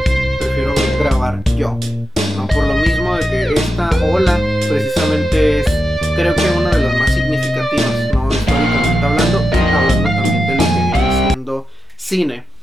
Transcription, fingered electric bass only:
0, 0, Header, 1, 2, 480
1, 0, Start_track
1, 0, Tempo, 702576
1, 39, Time_signature, 4, 2, 24, 8
1, 7749, End_track
2, 0, Start_track
2, 0, Title_t, "Fingered electric bass"
2, 0, Program_c, 0, 33
2, 42, Note_on_c, 0, 36, 84
2, 234, Note_off_c, 0, 36, 0
2, 283, Note_on_c, 0, 36, 73
2, 474, Note_off_c, 0, 36, 0
2, 521, Note_on_c, 0, 36, 95
2, 713, Note_off_c, 0, 36, 0
2, 761, Note_on_c, 0, 43, 69
2, 953, Note_off_c, 0, 43, 0
2, 999, Note_on_c, 0, 46, 80
2, 1385, Note_off_c, 0, 46, 0
2, 1478, Note_on_c, 0, 43, 91
2, 1670, Note_off_c, 0, 43, 0
2, 1716, Note_on_c, 0, 32, 81
2, 1909, Note_off_c, 0, 32, 0
2, 1956, Note_on_c, 0, 34, 83
2, 2149, Note_off_c, 0, 34, 0
2, 2194, Note_on_c, 0, 34, 87
2, 2388, Note_off_c, 0, 34, 0
2, 2433, Note_on_c, 0, 34, 91
2, 2627, Note_off_c, 0, 34, 0
2, 2674, Note_on_c, 0, 41, 79
2, 2868, Note_off_c, 0, 41, 0
2, 2913, Note_on_c, 0, 44, 82
2, 3300, Note_off_c, 0, 44, 0
2, 3389, Note_on_c, 0, 41, 73
2, 3585, Note_off_c, 0, 41, 0
2, 3634, Note_on_c, 0, 32, 80
2, 3828, Note_off_c, 0, 32, 0
2, 3874, Note_on_c, 0, 39, 83
2, 4068, Note_off_c, 0, 39, 0
2, 4107, Note_on_c, 0, 39, 73
2, 4304, Note_off_c, 0, 39, 0
2, 4347, Note_on_c, 0, 39, 98
2, 4544, Note_off_c, 0, 39, 0
2, 4592, Note_on_c, 0, 46, 75
2, 4786, Note_off_c, 0, 46, 0
2, 4833, Note_on_c, 0, 48, 81
2, 5220, Note_off_c, 0, 48, 0
2, 5308, Note_on_c, 0, 46, 78
2, 5504, Note_off_c, 0, 46, 0
2, 5553, Note_on_c, 0, 32, 84
2, 5747, Note_off_c, 0, 32, 0
2, 5796, Note_on_c, 0, 34, 85
2, 5989, Note_off_c, 0, 34, 0
2, 6036, Note_on_c, 0, 34, 76
2, 6229, Note_off_c, 0, 34, 0
2, 6277, Note_on_c, 0, 34, 91
2, 6470, Note_off_c, 0, 34, 0
2, 6519, Note_on_c, 0, 41, 70
2, 6711, Note_off_c, 0, 41, 0
2, 6756, Note_on_c, 0, 44, 79
2, 7143, Note_off_c, 0, 44, 0
2, 7234, Note_on_c, 0, 41, 81
2, 7428, Note_off_c, 0, 41, 0
2, 7481, Note_on_c, 0, 36, 83
2, 7673, Note_off_c, 0, 36, 0
2, 7721, Note_on_c, 0, 36, 85
2, 7749, Note_off_c, 0, 36, 0
2, 7749, End_track
0, 0, End_of_file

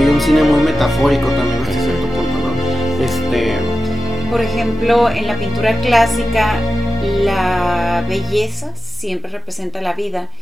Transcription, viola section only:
0, 0, Header, 1, 2, 480
1, 0, Start_track
1, 0, Key_signature, -5, "minor"
1, 0, Tempo, 896861
1, 878, Time_signature, 4, 2, 24, 8
1, 5275, End_track
2, 0, Start_track
2, 0, Title_t, "Viola section"
2, 0, Program_c, 0, 48
2, 0, Note_on_c, 0, 70, 41
2, 149, Note_off_c, 0, 70, 0
2, 156, Note_on_c, 0, 70, 41
2, 391, Note_off_c, 0, 70, 0
2, 397, Note_on_c, 0, 70, 42
2, 629, Note_off_c, 0, 70, 0
2, 635, Note_on_c, 0, 70, 43
2, 872, Note_off_c, 0, 70, 0
2, 877, Note_on_c, 0, 69, 47
2, 1105, Note_off_c, 0, 69, 0
2, 1111, Note_on_c, 0, 69, 41
2, 1342, Note_off_c, 0, 69, 0
2, 1349, Note_on_c, 0, 69, 45
2, 1588, Note_off_c, 0, 69, 0
2, 1595, Note_on_c, 0, 69, 38
2, 1831, Note_off_c, 0, 69, 0
2, 1837, Note_on_c, 0, 69, 40
2, 2072, Note_off_c, 0, 69, 0
2, 2079, Note_on_c, 0, 69, 35
2, 2311, Note_off_c, 0, 69, 0
2, 2318, Note_on_c, 0, 69, 31
2, 2540, Note_off_c, 0, 69, 0
2, 2547, Note_on_c, 0, 69, 24
2, 2786, Note_off_c, 0, 69, 0
2, 2789, Note_on_c, 0, 70, 31
2, 4390, Note_off_c, 0, 70, 0
2, 5275, End_track
0, 0, End_of_file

